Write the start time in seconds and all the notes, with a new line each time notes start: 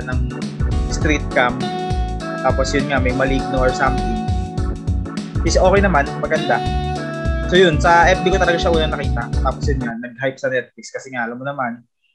Already playing: D3 A3 B3 F#4 A4
0.01 closed hi-hat
0.12 B2, kick, closed hi-hat
0.30 B3 D4 F#4 A4, closed hi-hat
0.42 snare, closed hi-hat, tambourine
0.60 B1 B3 D4 F#4 A4, kick, closed hi-hat
0.71 E1 D3 A3 B3 F#4, kick, open hi-hat, tambourine
0.89 F1 B3 D4 F#4 A4, closed hi-hat
1.01 F#1 E3 A3 C#4 E4 F#4 A4, kick, closed hi-hat, tambourine
1.20 closed hi-hat
1.31 E3 G3 C#4 E4 F#4 A4, closed hi-hat, tambourine
1.38 A3
1.49 muted fingered electric bass stroke, closed hi-hat
1.60 F#4, snare, closed hi-hat, tambourine
1.79 closed hi-hat
1.90 A1, kick, snare, closed hi-hat, tambourine
2.08 closed hi-hat
2.20 C#4 E4 F#4 A4, closed hi-hat, tambourine
2.38 closed hi-hat
2.50 F#1, kick, closed hi-hat
2.68 C#4 E4 F#4 A4, closed hi-hat
2.79 D4, snare, closed hi-hat, tambourine
2.97 F#2, kick, closed hi-hat
3.09 E3 A3 C#4 E4 F#4 A4, open hi-hat, tambourine
3.27 F1, closed hi-hat
3.39 E3 A3 C#4 E4 F#4 A4, closed hi-hat, tambourine
3.57 F#1, closed hi-hat
3.68 E3 G#3 C#4 E4 F#4 A4, closed hi-hat, tambourine
3.75 A3
3.87 A1, closed hi-hat
3.98 F#1, snare, closed hi-hat, tambourine
4.16 closed hi-hat
4.28 F#2, kick, open hi-hat, tambourine
4.46 closed hi-hat
4.57 F#1 C#4 E4 F#4 A4, kick, closed hi-hat, tambourine
4.76 closed hi-hat
4.87 F#2, kick, closed hi-hat
5.05 C#4 E4 F#4 A4, closed hi-hat
5.17 snare, closed hi-hat, tambourine
5.35 F#1 C#4 E4 F#4 A4, kick, closed hi-hat
5.47 A1 E3 A3 C#4 F#4, kick, open hi-hat, tambourine
5.65 A#1 C#4 E4 F#4 A4, closed hi-hat
5.76 B1 D3 A3 B3 D4 F#4 A4, kick, closed hi-hat, tambourine
5.95 closed hi-hat
6.06 D3 A3 B3 D4 F#4 A4, closed hi-hat, tambourine
6.24 muted fingered electric bass stroke, closed hi-hat
6.36 F#4, snare, closed hi-hat, tambourine
6.54 closed hi-hat
6.66 D2, kick, snare, closed hi-hat, tambourine
6.84 closed hi-hat
6.95 B3 D4 E4 F#4 A4, closed hi-hat, tambourine
7.14 closed hi-hat
7.25 B1, kick, closed hi-hat
7.43 B3 D4 F#4 A4, closed hi-hat
7.55 D4, snare, closed hi-hat, tambourine
7.73 B2, kick, closed hi-hat
7.84 D3 A3 B3 D4 F#4 A4, open hi-hat, tambourine
8.03 A#1, closed hi-hat
8.14 D3 A3 B3 D4 F#4 A4, closed hi-hat, tambourine
8.32 B1, closed hi-hat
8.43 D3 A3 B3 C#4 D4 F#4 A4, closed hi-hat, tambourine
8.62 D2, closed hi-hat
8.74 B1, snare, closed hi-hat, tambourine
8.92 closed hi-hat
9.03 B2, kick, closed hi-hat, tambourine
9.22 closed hi-hat
9.33 B1 B3 D4 F#4 A4, kick, closed hi-hat, tambourine
9.51 closed hi-hat
9.63 B2, kick, closed hi-hat
9.81 B3 D4 F#4 A4, closed hi-hat